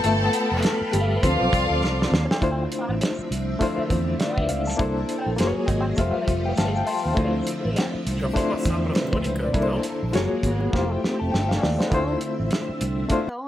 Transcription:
Already playing: A3 B3 F4 A4 B4 F5 G5 A5 B5
0.04 G1 A3 A4, closed hi-hat
0.33 closed hi-hat
0.52 F1
0.63 snare, closed hi-hat
0.81 muted fingered electric bass stroke
0.93 G1 G3 G4, closed hi-hat
1.17 B4
1.22 D2 F3 C4 F4 C5 D5 F5 C6, kick, closed hi-hat
1.41 B1
1.53 C2, kick, closed hi-hat
1.70 D2
1.82 C2, snare
2.02 snare
2.12 D#2, snare
2.31 snare
2.40 D2 D3 F3 A3 C4 D4 E4 F4 C5 E5, kick, closed hi-hat
2.72 closed hi-hat
2.89 A1
3.01 snare, closed hi-hat
3.19 muted fingered electric bass stroke
3.31 C2, closed hi-hat
3.59 A3 D4 E4 F4, kick, closed hi-hat
3.63 C5
3.78 muted fingered electric bass stroke
3.90 E2, kick, closed hi-hat
4.20 D5, snare, closed hi-hat
4.37 D2 E5, kick
4.49 C#2 F5, closed hi-hat
4.67 A5, snare
4.77 C2 A#3 D4 E4 A4, kick, closed hi-hat
4.81 C5
5.09 closed hi-hat
5.26 A#1
5.37 F#1 F#3 G#3 A#3 F4 F#4 G#4, closed hi-hat
5.41 C5, snare
5.47 C#5
5.56 muted fingered electric bass stroke
5.68 G#1 D#5, kick, closed hi-hat
5.97 F1 F3 G3 A3 F4 G4 E5 F5, kick, closed hi-hat
6.01 C5
6.15 muted fingered electric bass stroke
6.28 F1, kick, closed hi-hat
6.45 G5
6.57 G1 F5 A5, snare, closed hi-hat
6.76 G5
6.87 A5 C6, open hi-hat
7.04 D#2 F5
7.15 D2 D3 F3 A3 C4 D4 E4 F4 C5 E5, kick, closed hi-hat
7.47 closed hi-hat
7.65 A1
7.76 snare, closed hi-hat
7.94 muted fingered electric bass stroke
8.07 C2, closed hi-hat
8.33 A3 D4 E4 F4 C5, kick, closed hi-hat
8.54 muted fingered electric bass stroke
8.65 E2, kick, closed hi-hat
8.95 B4, snare, closed hi-hat
9.13 D2 C5, kick
9.24 C#2, closed hi-hat
9.42 D5
9.53 C2 D3 A#3 D4 E4 A4 A#4, kick, closed hi-hat
9.63 C5
9.83 closed hi-hat
10.03 A#1
10.12 F#1 F#3 G#3 A#3 F4 F#4 G#4 C#5, snare, closed hi-hat
10.18 A#3
10.33 muted fingered electric bass stroke
10.43 G#1, kick, closed hi-hat
10.71 F1 A3 E4 F4 G4 E5, kick, snare
10.75 C5
11.04 muted fingered electric bass stroke, snare
11.20 F1 A5
11.32 G1 G5, snare
11.49 F5, snare
11.61 D#2 D5, snare
11.79 C5, snare
11.90 D2 D3 A3 C4 D4 E4 F4, kick, closed hi-hat
11.94 C5
12.21 closed hi-hat
12.40 A1
12.51 snare, closed hi-hat
12.69 muted fingered electric bass stroke
12.81 C2, closed hi-hat
13.09 A3 D4 E4 F4 C5, kick, closed hi-hat

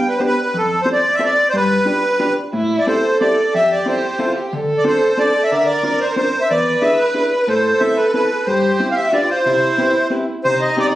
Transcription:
0.08 B4
0.18 B3 D4 G4 B4 C5
0.26 B4
0.43 B4
0.54 F2 A4
0.82 C4 C5
0.86 F4 A4 C5
0.92 D5
1.14 E5
1.19 C4 F4 A4 C5
1.24 D5
1.49 C5
1.53 G2 B4
1.85 D4 F4 G4 B4
2.20 D4 F4 G4 B4
2.53 A2 E4
2.79 D5
2.87 C4 E4 G4 A4 C5
3.20 C4 E4 G4 A4 D5
3.54 F2 G4 E5
3.71 D5
3.86 C4 E4 F4 A4 C5
4.19 C4 E4 F4 A4
4.36 G4
4.53 D3 A4
4.77 D5
4.84 C4 D4 F4 A4 C5
5.17 C4 D4 F4 A4 D5
5.43 E5
5.51 D3 A#4 D5
5.56 E5
5.65 D5
5.83 C4 D4 F4 A#4 D5
6.00 C5
6.16 C4 D4 F4 A#4 C5
6.41 E5
6.50 E2 B4 D5
6.81 D4 E4 G#4 B4 E5
6.98 B4
7.14 D4 E4 G#4 B4
7.32 B4
7.47 A2 A4 C5
7.80 C4 E4 A4 B4 E5
7.97 B4
8.13 C4 E4 A4 B4
8.46 G2 G4 C5
8.80 C4 E4 G4 C5
8.91 F5
8.96 E5
9.13 D4 F4 G4 B4 D5
9.30 C5
9.46 C3 E4
9.78 C4 E4 G4 B4
10.10 C4 E4 G4 B4
10.44 C3 D#4 C5
10.61 D#5
10.77 C4 D#4 G4 C5 D5

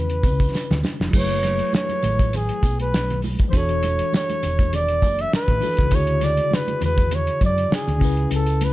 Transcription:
Already playing: E2 C#3 C#4 E4 B4
0.10 closed hi-hat
0.24 C#2, kick, closed hi-hat, tambourine, muted conga, high conga
0.40 kick, closed hi-hat, tambourine
0.54 muted fingered electric bass stroke, snare, tambourine
0.71 D2, snare, low conga
0.83 snare, tambourine, muted conga, high conga
1.00 F1, snare
1.09 F#3 E4
1.13 F#1 A3 G#4 B4, kick, tambourine, crash
1.18 C#5
1.29 closed hi-hat
1.43 snare, closed hi-hat, tambourine, muted conga, high conga
1.59 closed hi-hat
1.73 C#5, snare, tambourine, muted conga, high conga
1.89 closed hi-hat, high conga
2.02 A1, closed hi-hat, tambourine, muted conga, low conga
2.19 kick, closed hi-hat, tambourine, high conga
2.33 G#4, closed hi-hat, tambourine, muted conga, low conga
2.49 closed hi-hat
2.63 B1, kick, closed hi-hat, tambourine, high conga
2.80 B4, closed hi-hat
2.94 snare, tambourine
3.10 closed hi-hat, low conga
3.22 open hi-hat, tambourine, muted conga, high conga
3.39 kick, closed hi-hat, tambourine
3.49 E3 D4 C5, kick, closed hi-hat
3.53 E1 F#4 A4 C#5, tambourine, muted conga
3.69 closed hi-hat
3.83 closed hi-hat, tambourine, muted conga, high conga
3.99 closed hi-hat
4.13 C#5, snare, tambourine, high conga
4.30 closed hi-hat, high conga
4.43 E1, closed hi-hat, tambourine, muted conga, low conga
4.59 kick, closed hi-hat, tambourine, high conga
4.73 D5, closed hi-hat, tambourine, muted conga, low conga
4.88 closed hi-hat
5.02 F#1, kick, closed hi-hat, tambourine, muted conga, high conga
5.19 E5, closed hi-hat
5.33 B4, muted fingered electric bass stroke, snare, tambourine, muted conga
5.48 A1, kick, closed hi-hat, low conga
5.60 E3 D4 F#4 A4, open hi-hat, tambourine, muted conga, high conga
5.77 C#2, kick, snare, closed hi-hat
5.88 D2 C#3 D3 E4, kick, closed hi-hat
5.93 F#4 G#4 C#5, tambourine
6.07 closed hi-hat
6.21 D5, snare, closed hi-hat, tambourine, high conga
6.37 closed hi-hat
6.51 B4, snare, tambourine, muted conga, high conga
6.68 closed hi-hat, high conga
6.81 E2 B4, closed hi-hat, tambourine, muted conga, low conga
6.98 kick, closed hi-hat, tambourine, high conga
7.11 C#5, closed hi-hat, tambourine, muted conga, low conga
7.27 closed hi-hat
7.41 F#2 D5, kick, closed hi-hat, tambourine, high conga
7.58 closed hi-hat
7.71 G#4, snare, tambourine, muted conga
7.88 D2, closed hi-hat, low conga
7.97 C#3 C#4, open hi-hat
8.01 C#2 E4 B4, kick, tambourine, muted conga, high conga
8.17 closed hi-hat
8.30 C#2 A4, closed hi-hat, tambourine, muted conga
8.46 closed hi-hat, tambourine
8.61 B4, closed hi-hat, tambourine, muted conga, high conga

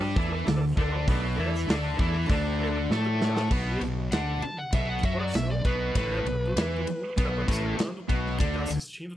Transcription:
Already playing: G2 G3 G4
0.16 E2 E3 A3 D4 E4 A4 D5, kick
0.45 D2 D3 A3 D4 A4 D5, snare, open hi-hat
0.76 D2 D3 A3 D4 A4 D5, kick
1.07 B1 B2 A3 B3 D4 A4 D5, kick, open hi-hat
1.36 E2 E3 A3 D4 E4 A4 D5
1.67 D2 D3 A3 D4 A4 D5, snare, open hi-hat
1.97 E2 E3 A3 D4 E4 A4 D5 B5, kick
2.27 D2 D3 A3 D4 A4 D5 A5, kick, open hi-hat
2.31 D4
2.44 G5
2.60 A3 D4 A4 D5 F#5
2.90 A2 A3 D4 A4 D5 E5, snare
3.05 D5
3.21 A3 D4 A4 D5 F#5, snare
3.37 snare
3.51 B1 B2 B3, kick, crash
3.81 B1 B2, ride
4.12 D2 D3 D4 F#5, snare, ride
4.42 A5, muted distorted electric guitar stroke, muted fingered electric bass stroke, ride
4.58 F#5
4.73 B1 B2 B3 E5, kick, ride
4.89 F#5
5.03 F#2 F#3 F#4 E5, kick, ride
5.20 D5
5.34 B1 B2 E5, snare, ride
5.50 D5
5.65 B1 B2 B3 B4, kick, ride
5.95 A1 A2 A3 B4, kick, ride
6.25 B1 B2, ride
6.56 E2 E3 E4, snare, ride
6.87 ride
7.17 B1 B2 B3, kick, ride
7.48 A1 A2 A3, kick, ride
7.78 muted distorted electric guitar stroke, muted fingered electric bass stroke, snare, ride
8.09 B1 B2 B3, kick, ride
8.26 snare
8.40 D2 D3 D4, kick, ride
8.70 D2 D3, ride

